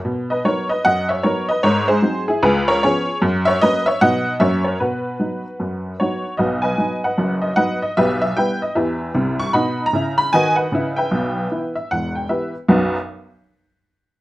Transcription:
0.05 B2
0.30 B4 D#5
0.45 F#3 B3 D#4 A#4 C#5
0.69 B4 D#5
0.85 F#2 D#5 F#5
1.09 C#5 E5
1.23 F#3 B3 D#4 A#4 C#5
1.49 B4 D#5
1.63 G#2 A#4 C#5
1.88 G#4 C5
2.02 F#3 C4 D#4
2.28 E4 G#4
2.43 C#2 G#4 B4
2.68 A#4 C#5
2.83 F3 B3 C#4 G#4 C#5
3.22 F#2
3.45 C#5 E5
3.61 F#3 A#3 C#4 B4 D#5
3.86 C#5 E5
4.01 B2 F#3 B3 D#4 D#5 F#5
4.40 F#2 F#3 A#3 C#4 C#5 E5
4.64 A#4 C#5
4.80 B2 F#4 B4
5.20 F#3 B3 D#4
5.60 F#2
6.00 F#3 B3 D#4 F#4 C#5
6.37 B1 B2 F#4 B4 D#5
6.62 B4 D#5 G#5
6.78 F#3 B3 D#4
7.04 B4 D#5 F#5
7.18 F#1 F#2
7.42 D#5
7.56 F#3 B3 D#4 B4 D#5 F#5
7.82 D#5
7.97 B1 B2 G4 B4 E5
8.21 E5
8.37 G3 B3 E4 B4 E5 G5
8.62 D#5
8.75 E2 E3 G4 B4 E5
9.14 C2 C3
9.40 C#6
9.53 B2 D#4 D#5 F#5 B5
9.86 A#5
9.93 C#3 E4
10.18 B5
10.33 D#3 F#4 B4 D#5 G#5
10.56 B4 D#5 F#5
10.72 C#3 E4
10.96 B4 E5 G5
11.11 B1 B2
11.51 E3 B3 E4
11.75 E5
11.91 E1 E2 F#5
12.15 G5
12.29 E3 B3 E4 G4 B4 E5
12.68 B1 F#2 F#3 B3 D#4 F#4 B4

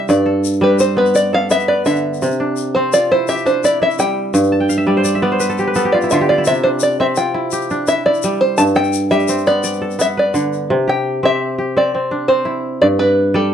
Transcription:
Already playing: C3 G3 C4 D4 E4 G4
0.09 G2 D5, shaker
0.26 A4
0.44 shaker
0.53 shaker
0.61 G3 B4
0.79 C4 C5, shaker
0.97 B3 B4
1.06 shaker
1.15 D5, shaker
1.33 A4 F5
1.50 B3 E5, shaker
1.59 shaker
1.68 B4 D5
1.85 D3 E5, shaker
1.96 shaker
2.14 shaker
2.22 C3, shaker
2.31 shaker
2.40 D4
2.57 shaker
2.75 C4 C5
2.93 F4 D5, shaker
3.11 E4 C5
3.28 G4 E5, shaker
3.37 shaker
3.46 D4 C5, shaker
3.64 E4 D5, shaker
3.82 E4 E5
3.91 shaker
3.99 G3 G5, shaker
4.34 G2, shaker
4.52 A5
4.60 G5
4.69 F5, shaker
4.78 E5
4.87 G3 D5
4.97 C5
5.04 D5, shaker
5.15 E5
5.22 B3 D5
5.32 C5
5.40 B4, shaker
5.49 A4
5.58 G4, shaker
5.67 B4
5.75 B3 A4, shaker
5.85 G4
5.92 F4 D5
6.01 E4, shaker
6.10 D3 F4 E5, shaker
6.21 G4
6.29 F4 D5
6.38 E4
6.45 C3 E5, shaker
6.63 D4 C5
6.80 D5, shaker
7.00 C4 E5
7.16 F4 G5, shaker
7.34 E4
7.51 G4, shaker
7.61 shaker
7.70 D4, shaker
7.87 E4 E5, shaker
8.06 E4 D5
8.14 shaker
8.22 G3, shaker
8.41 C5
8.58 G2 A5, shaker
8.66 shaker
8.75 A4 G5, shaker
8.84 shaker
8.93 shaker
9.11 G3 E5, shaker
9.20 shaker
9.28 C4, shaker
9.46 B3 D5, shaker
9.64 D5, shaker
9.82 A4
9.91 shaker
9.99 B3 E5, shaker
10.17 B4 D5
10.34 D3, shaker
10.53 shaker
10.70 C3
10.88 G4 G5
11.23 C4 G4 E5
11.58 G4
11.77 C4 D5
11.95 C4
12.11 D4
12.28 C4 C5
12.45 E4
12.82 G2 D5
12.99 B4 D5
13.34 G3 A4 D5

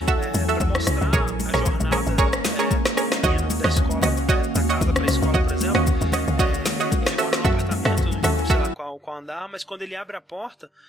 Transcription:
Already playing: D#2 F#3 C#4 E4 A4 G#5
0.08 F#4 A4 E5, kick, shaker
0.22 shaker
0.34 E2, open hi-hat, high conga, shaker
0.48 F#4 A4 E5, shaker
0.60 E2, kick, high conga, shaker
0.75 cross-stick, shaker
0.87 C#2, cross-stick, open hi-hat, shaker
1.01 C#2, shaker
1.13 A#1 G#3 A#3 G#4 A#4 C#5, kick, low conga, shaker
1.28 shaker
1.40 open hi-hat, high conga, shaker
1.54 A#1 G#4 A#4 C#5, cross-stick, shaker
1.66 kick, low conga, shaker
1.80 A#1, high conga, shaker
1.91 G#4 A#4 C#5, cross-stick, open hi-hat, high conga, low conga, shaker
2.07 G#1, shaker
2.18 G#4 A#4 C#5, kick, shaker
2.33 cross-stick, shaker
2.45 snare, open hi-hat, high conga, shaker
2.59 G#4 A#4 C#5, shaker
2.71 kick, high conga, shaker
2.85 cross-stick, snare, shaker
2.97 G#4 A#4 C#5, cross-stick, open hi-hat, shaker
3.12 cross-stick, snare, shaker
3.23 D#2 D#3 F#4 C#5 D#5 F5, kick, low conga, shaker
3.38 shaker
3.50 open hi-hat, high conga, shaker
3.64 D#2 F#4 C#5 D#5, cross-stick
3.76 kick, low conga, shaker
3.90 high conga, shaker
4.02 C#2 F#4 C#5 D#5, cross-stick, open hi-hat, high conga, low conga, shaker
4.17 shaker
4.29 F#4 C#5 D#5, kick, shaker
4.44 shaker
4.55 D#2, open hi-hat, high conga, shaker
4.69 F#4 C#5 D#5, shaker
4.81 D#2, kick, high conga, shaker
4.96 cross-stick, shaker
5.08 C#2, cross-stick, open hi-hat, shaker
5.22 C#2, shaker
5.34 D#2 F#4 C#5 D#5, kick, low conga, shaker
5.49 shaker
5.60 open hi-hat, high conga, shaker
5.75 D#2 F#4 C#5 D#5, cross-stick
5.87 kick, low conga, shaker
6.01 D#2, high conga, shaker
6.12 F#4 C#5 D#5, cross-stick, open hi-hat, high conga, low conga, shaker
6.28 C#2, shaker
6.39 F#4 C#5 D#5, kick, shaker
6.54 shaker
6.66 snare, open hi-hat, high conga, shaker
6.80 F#4 C#5 D#5, shaker
6.92 kick, high conga, shaker
7.06 cross-stick, snare, shaker
7.18 F#3 C#4 E4 F#4 A4 E5 G#5, cross-stick, open hi-hat, shaker
7.33 cross-stick, snare, shaker
7.44 F#2 F#4 A4 E5, kick, low conga, shaker
7.59 shaker
7.71 open hi-hat, high conga, shaker
7.85 F#2 F#4 A4 E5, cross-stick
7.97 kick, low conga, shaker
8.11 high conga, shaker
8.23 D#2 F#4 A4 E5, cross-stick, open hi-hat, high conga, low conga, shaker
8.38 shaker
8.50 F#4 A4 E5, kick, shaker
8.65 shaker

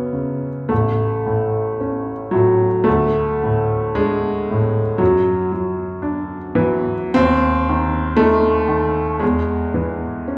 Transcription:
Already playing: F#2 C#3 B3 C#4
0.13 C#3
0.69 A1 A3
1.26 A2
1.80 C#4
2.31 A2 F#3
2.84 D2 A3
3.44 A2
3.95 G#3 D4
4.51 A2
4.98 F#2 F#3
5.52 F#3
6.02 D4
6.55 E3 F#3
7.14 D#2 C4
7.69 D#3
8.17 A3 D#4
8.68 D#3
9.20 E2 G#3
9.74 E3
10.28 C#4

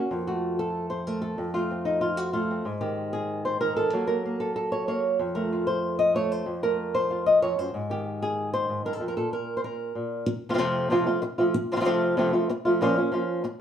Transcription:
Already playing: A#3 C#4
0.11 F2
0.27 A3 F#4
0.59 A4
0.90 C5
1.07 A3 A#4
1.22 A4
1.38 F2
1.54 A3 F4
1.71 C4
1.85 D#4
2.01 F4
2.17 F#4
2.33 A3 F4
2.51 C4
2.65 G#2
2.81 D#3 G4
3.13 G#4
3.45 C5
3.61 D#3 A#4
3.77 A4
3.93 F#3 A#3 F#4
4.07 A#3 A#4
4.26 A#3
4.40 A4
4.56 A4
4.72 C#5
4.88 A#3 C#5
5.19 F2
5.35 A3 A#4
5.53 F4
5.67 C5
5.99 D#5
6.15 A3 C#5
6.32 C5
6.46 F2
6.63 A3 A#4
6.95 C5
7.11 F4
7.26 D#5
7.42 F2 C#5
7.58 F#2 C5
7.74 G#2
7.90 D#3 G4
8.22 G#4
8.54 C5
8.69 G#2
8.85 G2 A#4
8.93 A4
9.00 F2
9.08 A#4
9.17 A#2 A4
9.33 A#4
9.57 C5
9.64 A#4
9.95 A#2
10.26 muted nylon-string guitar stroke
10.49 C3 F3 A3 C4 F4
10.54 C3 F3 A3 C4 F4
10.58 F2 C3 F3 A3 C4 F4
10.90 F2 C3 F3 A3 C4 F4
11.07 F3 A3 C4 F4
11.22 muted nylon-string guitar stroke
11.38 F3 A3 C4 F4
11.54 muted nylon-string guitar stroke
11.72 C3 F3 A3 C4 F4
11.76 C3 F3 A3 C4 F4
11.80 C3 F3 A3 C4 F4
11.85 F2 C3 F3 A3 C4 F4
12.17 F2 C3 F3 A3 C4 F4
12.33 F3 A3 C4 F4
12.49 muted nylon-string guitar stroke
12.65 F3 A3 C4 F4
12.81 A#2 F3 A#3 C#4 F4
12.97 A#3 C#4 F4
13.12 F3 A#3 C#4 F4
13.44 muted nylon-string guitar stroke

